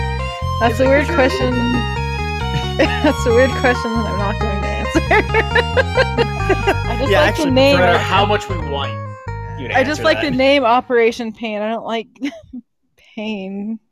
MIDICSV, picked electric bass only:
0, 0, Header, 1, 2, 480
1, 0, Start_track
1, 0, Key_signature, -4, "major"
1, 0, Tempo, 443131
1, 1173, Time_signature, 4, 2, 24, 8
1, 14273, End_track
2, 0, Start_track
2, 0, Title_t, "Picked electric bass"
2, 0, Program_c, 0, 34
2, 0, Note_on_c, 0, 36, 95
2, 277, Note_off_c, 0, 36, 0
2, 456, Note_on_c, 0, 29, 105
2, 659, Note_off_c, 0, 29, 0
2, 684, Note_on_c, 0, 29, 97
2, 892, Note_off_c, 0, 29, 0
2, 927, Note_on_c, 0, 39, 104
2, 1439, Note_off_c, 0, 39, 0
2, 1526, Note_on_c, 0, 37, 90
2, 1630, Note_off_c, 0, 37, 0
2, 1650, Note_on_c, 0, 34, 102
2, 1855, Note_off_c, 0, 34, 0
2, 1894, Note_on_c, 0, 36, 115
2, 2097, Note_off_c, 0, 36, 0
2, 2138, Note_on_c, 0, 37, 95
2, 2339, Note_off_c, 0, 37, 0
2, 2376, Note_on_c, 0, 39, 99
2, 2577, Note_off_c, 0, 39, 0
2, 2614, Note_on_c, 0, 36, 89
2, 2817, Note_off_c, 0, 36, 0
2, 2848, Note_on_c, 0, 37, 93
2, 3053, Note_off_c, 0, 37, 0
2, 3085, Note_on_c, 0, 39, 108
2, 3393, Note_off_c, 0, 39, 0
2, 3445, Note_on_c, 0, 37, 90
2, 3549, Note_off_c, 0, 37, 0
2, 3565, Note_on_c, 0, 41, 107
2, 3771, Note_off_c, 0, 41, 0
2, 3799, Note_on_c, 0, 39, 100
2, 4109, Note_off_c, 0, 39, 0
2, 4288, Note_on_c, 0, 39, 111
2, 4492, Note_off_c, 0, 39, 0
2, 4526, Note_on_c, 0, 34, 99
2, 4731, Note_off_c, 0, 34, 0
2, 4765, Note_on_c, 0, 37, 92
2, 5276, Note_off_c, 0, 37, 0
2, 5363, Note_on_c, 0, 37, 93
2, 5467, Note_off_c, 0, 37, 0
2, 5482, Note_on_c, 0, 36, 101
2, 5688, Note_off_c, 0, 36, 0
2, 5727, Note_on_c, 0, 37, 90
2, 5931, Note_off_c, 0, 37, 0
2, 5974, Note_on_c, 0, 39, 97
2, 6175, Note_off_c, 0, 39, 0
2, 6209, Note_on_c, 0, 41, 99
2, 6412, Note_off_c, 0, 41, 0
2, 6453, Note_on_c, 0, 36, 95
2, 6655, Note_off_c, 0, 36, 0
2, 6691, Note_on_c, 0, 37, 102
2, 6893, Note_off_c, 0, 37, 0
2, 6928, Note_on_c, 0, 32, 108
2, 7234, Note_off_c, 0, 32, 0
2, 7294, Note_on_c, 0, 31, 91
2, 7393, Note_off_c, 0, 31, 0
2, 7412, Note_on_c, 0, 34, 96
2, 7614, Note_off_c, 0, 34, 0
2, 7646, Note_on_c, 0, 32, 100
2, 7952, Note_off_c, 0, 32, 0
2, 8124, Note_on_c, 0, 32, 102
2, 8329, Note_off_c, 0, 32, 0
2, 8365, Note_on_c, 0, 29, 89
2, 8603, Note_off_c, 0, 29, 0
2, 8603, Note_on_c, 0, 31, 91
2, 8809, Note_off_c, 0, 31, 0
2, 8839, Note_on_c, 0, 32, 103
2, 9047, Note_off_c, 0, 32, 0
2, 9203, Note_on_c, 0, 32, 99
2, 9307, Note_off_c, 0, 32, 0
2, 9316, Note_on_c, 0, 39, 104
2, 9558, Note_off_c, 0, 39, 0
2, 9558, Note_on_c, 0, 44, 91
2, 9868, Note_off_c, 0, 44, 0
2, 10041, Note_on_c, 0, 32, 100
2, 10248, Note_off_c, 0, 32, 0
2, 10273, Note_on_c, 0, 32, 88
2, 10484, Note_off_c, 0, 32, 0
2, 10524, Note_on_c, 0, 31, 98
2, 10730, Note_off_c, 0, 31, 0
2, 10764, Note_on_c, 0, 32, 94
2, 11072, Note_off_c, 0, 32, 0
2, 11128, Note_on_c, 0, 36, 93
2, 11231, Note_off_c, 0, 36, 0
2, 11245, Note_on_c, 0, 39, 97
2, 11451, Note_off_c, 0, 39, 0
2, 11490, Note_on_c, 0, 44, 97
2, 11694, Note_off_c, 0, 44, 0
2, 11727, Note_on_c, 0, 44, 100
2, 11932, Note_off_c, 0, 44, 0
2, 11968, Note_on_c, 0, 46, 98
2, 12173, Note_off_c, 0, 46, 0
2, 12209, Note_on_c, 0, 34, 82
2, 12414, Note_off_c, 0, 34, 0
2, 12457, Note_on_c, 0, 31, 92
2, 12659, Note_off_c, 0, 31, 0
2, 14273, End_track
0, 0, End_of_file